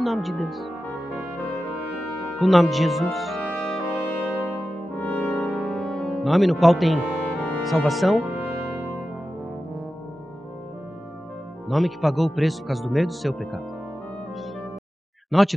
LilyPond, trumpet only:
\new Staff \with { instrumentName = "Trumpet" } { \time 6/8 \key f \phrygian \tempo 4. = 74 c'4 bes8 des'8 f'8 ees'8 | ees'4. ees'4 a'8 | \key bes \major g'4 ees'4. r8 | cis'4. r4. |
a8 c'4 d'4. | f'4. r4. | f'2. | d'4. d'4. |
f'2. | }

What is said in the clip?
nome de Deus. Com o nome de Jesus. Nome no qual tem salvação. Nome que pagou o preço por causa do meu e do seu pecado. Note,